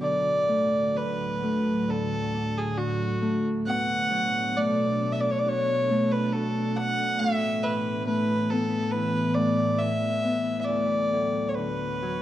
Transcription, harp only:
0.00 1.87 D3 medium
0.00 1.25 B3 soft
0.00 0.94 D4 soft
0.00 0.59 F#4 soft
0.49 1.43 A3 soft
0.95 2.34 D4 soft
1.43 3.21 A3 soft
1.88 2.76 D3 soft
2.34 5.02 D4 soft
2.77 3.73 D3 soft
3.22 4.56 A3 medium
3.67 7.26 B2 medium
4.10 7.26 F#3 soft
4.56 5.89 A3 medium
5.02 6.76 D4 medium
5.46 6.33 F#4 medium
5.90 8.07 A3 medium
6.34 8.77 F#4 medium
6.76 9.56 D4 medium
7.21 10.73 A2 medium
7.64 10.73 E3 soft
8.07 9.36 A3 medium
8.51 10.24 B3 medium
8.95 9.80 E4 soft
9.36 12.21 A3 medium
9.80 12.21 E4 medium
10.25 12.21 B3 medium
10.68 12.21 D2 medium
11.13 11.61 A2 soft
11.57 12.21 D3 soft
12.02 12.21 F#3 medium

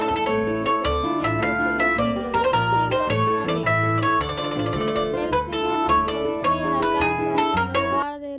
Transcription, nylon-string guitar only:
0.10 0.25 E4 soft
0.10 0.25 A4 soft
0.10 0.25 D5 soft
0.28 0.65 A3 medium
0.47 0.64 E4 soft
0.47 0.65 A4 soft
0.47 0.65 C#5 soft
0.66 0.80 E4 soft
0.66 0.81 A4 soft
0.66 0.81 C#5 soft
0.84 1.21 D3 soft
1.03 1.19 D4 soft
1.03 1.19 E4 soft
1.03 1.20 F4 soft
1.20 1.51 D4 soft
1.20 1.51 E4 soft
1.20 1.51 F4 soft
1.39 1.76 A3 medium
1.58 1.76 D4 soft
1.58 1.77 E4 soft
1.58 1.77 F4 soft
1.78 1.92 D4 soft
1.78 1.93 E4 soft
1.78 1.93 F4 medium
1.95 2.32 A#3 medium
2.16 2.33 G4 medium
2.16 2.34 A#4 soft
2.16 2.34 D5 medium
2.34 2.64 G4 soft
2.34 2.64 A#4 soft
2.34 2.64 D5 soft
2.52 2.88 F3 medium
2.71 2.89 G4 soft
2.71 2.89 A#4 soft
2.71 2.90 D5 soft
2.90 3.04 G4 medium
2.90 3.04 A#4 soft
2.90 3.05 D5 soft
3.09 3.44 A3 medium
3.26 3.43 E4 soft
3.26 3.44 A4 soft
3.26 3.45 C#5 soft
3.44 3.74 E4 soft
3.44 3.75 A4 soft
3.44 3.75 C#5 soft
3.63 3.99 E3 medium
3.83 4.00 E4 soft
3.83 4.01 A4 soft
3.83 4.02 C#5 medium
4.02 4.16 E4 soft
4.02 4.16 A4 soft
4.02 4.16 C#5 soft
4.20 4.55 D3 medium
4.38 4.55 D4 soft
4.38 4.55 F4 soft
4.38 4.56 C5 soft
4.56 4.86 D4 soft
4.56 4.86 F4 soft
4.56 4.87 C5 soft
4.75 5.12 A3 medium
4.94 5.12 D4 soft
4.94 5.12 F4 soft
4.94 5.12 C5 soft
5.13 5.27 D4 soft
5.13 5.28 F4 soft
5.13 5.28 C5 medium
5.31 5.68 D3 soft
5.51 5.67 D4 soft
5.51 5.68 E4 soft
5.51 5.68 A4 soft
5.69 5.99 D4 soft
5.69 5.99 E4 soft
5.69 5.99 A4 soft
5.88 6.24 A3 medium
6.06 6.23 D4 soft
6.06 6.23 E4 soft
6.06 6.24 A4 soft
6.24 6.39 D4 soft
6.24 6.39 E4 soft
6.24 6.40 A4 medium
6.43 6.79 E3 medium
6.63 6.78 D4 soft
6.63 6.79 E4 soft
6.63 6.79 G#4 medium
6.79 7.10 D4 soft
6.79 7.10 E4 soft
6.79 7.10 G#4 soft
6.99 7.35 B2 medium
7.18 7.33 D4 soft
7.18 7.33 E4 soft
7.18 7.34 G#4 soft
7.34 7.50 D4 soft
7.34 7.50 E4 soft
7.34 7.50 G#4 soft
7.53 7.90 F#3 soft
7.74 7.90 E4 soft
7.74 7.90 F#4 soft
7.74 7.91 A#4 soft
7.92 8.03 E4 soft
7.92 8.03 F#4 soft
7.92 8.03 A#4 soft

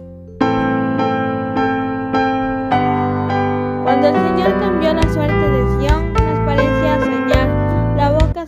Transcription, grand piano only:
0.41 2.68 A2 soft
0.41 2.68 E3 soft
0.41 0.82 C4 medium
0.41 0.82 A4 medium
0.41 0.82 G5 medium
0.98 1.39 C4 medium
0.98 1.40 A4 soft
0.98 1.40 G5 medium
1.56 1.97 C4 medium
1.56 1.97 A4 medium
1.56 1.97 G5 medium
2.13 2.54 C4 medium
2.13 2.55 A4 medium
2.13 2.55 G5 medium
2.71 4.98 G2 soft
2.71 4.98 D3 medium
2.71 3.12 B3 medium
2.71 3.12 G4 medium
2.71 3.13 F#5 medium
3.29 3.70 B3 medium
3.29 3.70 G4 medium
3.29 3.70 G5 medium
3.86 4.28 B3 medium
3.86 4.28 G4 medium
3.86 4.28 F#5 medium
4.14 4.99 F#3 medium
4.14 5.04 F#4 medium
4.44 4.86 G3 medium
4.44 4.85 B3 medium
4.44 4.86 D5 medium
5.00 7.29 E3 soft
5.00 5.09 G3 soft
5.00 5.07 G4 medium
5.00 7.29 B4 soft
5.29 6.14 G3 medium
5.29 6.19 G4 medium
6.15 6.58 A3 medium
6.15 6.61 A4 medium
6.58 7.02 C4 medium
6.58 7.00 C5 medium
7.02 7.11 C4 medium
7.02 7.09 C5 medium
7.31 8.33 A3 soft
7.31 8.33 B3 soft
7.31 8.33 D4 medium
7.31 8.33 F#4 soft
7.31 8.33 D5 medium

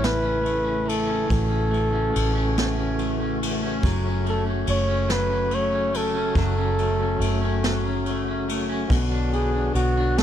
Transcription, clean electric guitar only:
0.00 1.26 A2 medium
0.00 0.43 A3 medium
0.00 0.22 C#4 medium
0.23 0.64 C#4 medium
0.43 0.85 A3 medium
0.64 1.06 C#4 medium
0.86 1.70 A3 medium
1.07 1.48 C#4 medium
1.27 2.55 A2 medium
1.49 1.92 C#4 medium
1.71 2.13 A3 medium
1.92 2.34 C#4 medium
2.13 2.99 A3 medium
2.35 2.77 C#4 medium
2.57 3.92 A2 medium
2.78 3.20 C#4 medium
2.99 3.42 A3 medium
3.20 3.62 C#4 medium
3.43 4.25 A3 medium
3.63 4.05 C#4 medium
3.84 5.08 F#3 medium
4.06 4.45 C#4 medium
4.26 4.65 A3 medium
4.46 4.87 C#4 medium
4.66 5.50 A3 medium
4.88 5.29 C#4 medium
5.09 6.35 F#3 medium
5.30 5.71 C#4 medium
5.51 5.91 A3 medium
5.72 6.13 C#4 medium
5.93 6.77 A3 medium
6.15 6.57 C#4 medium
6.36 7.63 F#3 medium
6.58 6.98 C#4 medium
6.79 7.19 A3 medium
6.99 7.40 C#4 medium
7.20 8.05 A3 medium
7.42 7.84 C#4 medium
7.63 10.22 F#3 medium
7.85 8.27 C#4 medium
8.06 8.47 A3 medium
8.28 8.68 C#4 soft
8.49 8.99 A3 medium
8.69 8.98 C#4 medium
8.89 10.16 B2 medium
9.12 9.52 D4 medium
9.33 9.74 B3 medium
9.54 9.96 D4 medium
9.75 10.22 B3 medium
9.97 10.22 D4 medium
10.17 10.22 B2 medium

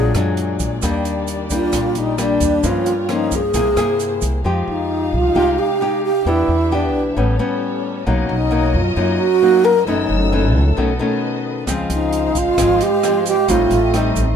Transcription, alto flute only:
0.00 0.56 G#4 medium
1.53 2.00 F4 medium
1.98 2.20 D#4 medium
2.20 2.68 D4 medium
2.66 3.10 F4 medium
3.12 3.37 D#4 medium
3.35 4.24 G#4 medium
4.69 5.16 D#4 medium
5.14 5.60 F4 loud
5.59 6.03 G4 loud
6.05 6.30 G4 loud
6.28 6.76 E4 medium
6.74 7.18 D4 medium
8.30 8.77 D#4 medium
8.75 9.21 F4 medium
9.19 9.66 F#4 loud
9.65 9.86 A#4 loud
9.87 10.73 D#4 medium
11.94 12.39 D#4 medium
12.38 12.84 F4 loud
12.83 13.27 G4 loud
13.27 13.51 G4 loud
13.50 13.98 F4 loud
13.96 14.35 D#4 medium

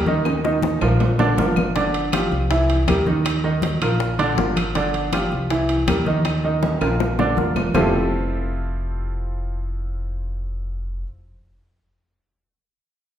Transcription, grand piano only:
0.07 0.38 D#3 medium
0.07 0.38 D#4 medium
0.07 0.38 D#5 medium
0.44 0.75 D#3 medium
0.44 0.75 D#4 medium
0.44 0.75 D#5 medium
0.82 1.12 F3 medium
0.82 1.13 F4 medium
0.82 1.13 A#4 medium
1.19 1.35 D3 medium
1.19 1.35 D4 medium
1.19 1.35 D5 medium
1.38 1.69 F3 medium
1.38 1.69 F4 medium
1.38 1.69 A#4 medium
1.76 2.06 D3 medium
1.76 2.07 D4 medium
1.76 2.07 D5 medium
2.13 2.44 F3 medium
2.13 2.44 F4 medium
2.13 2.44 G4 medium
2.50 2.81 E3 medium
2.50 2.81 E4 medium
2.50 2.82 E5 medium
2.88 3.03 G3 medium
2.88 3.03 G4 medium
2.88 3.03 A#4 medium
3.07 3.37 D#3 medium
3.07 3.38 D#4 medium
3.07 3.38 D#5 medium
3.44 3.75 D#3 medium
3.44 3.75 D#4 medium
3.44 3.75 D#5 medium
3.82 4.13 F3 medium
3.82 4.13 F4 medium
3.82 4.13 A#4 medium
4.19 4.34 D3 medium
4.19 4.35 D4 medium
4.19 4.35 D5 medium
4.38 4.69 F3 medium
4.38 4.69 F4 medium
4.38 4.69 A#4 medium
4.76 5.06 D3 medium
4.76 5.06 D4 medium
4.76 5.07 D5 medium
5.13 5.44 F3 medium
5.13 5.44 F4 medium
5.13 5.44 G4 medium
5.51 5.81 E3 medium
5.51 5.81 E4 medium
5.51 5.82 E5 medium
5.88 6.03 G3 medium
5.88 6.03 G4 medium
5.88 6.04 A#4 medium
6.07 6.37 D#3 medium
6.07 6.37 D#4 medium
6.07 6.37 D#5 medium
6.44 6.75 D#3 medium
6.44 6.75 D#4 medium
6.44 6.75 D#5 medium
6.81 7.12 F3 medium
6.81 7.12 F4 medium
6.81 7.12 A#4 medium
7.19 7.34 D3 medium
7.19 7.34 D4 medium
7.19 7.34 D5 medium
7.37 7.68 F3 medium
7.37 7.68 F4 medium
7.37 7.68 A#4 medium
7.74 11.03 F3 medium
7.74 11.03 C4 medium
7.74 11.03 E4 medium
7.74 11.03 F4 medium
7.74 11.03 G4 medium
7.74 11.04 A4 medium

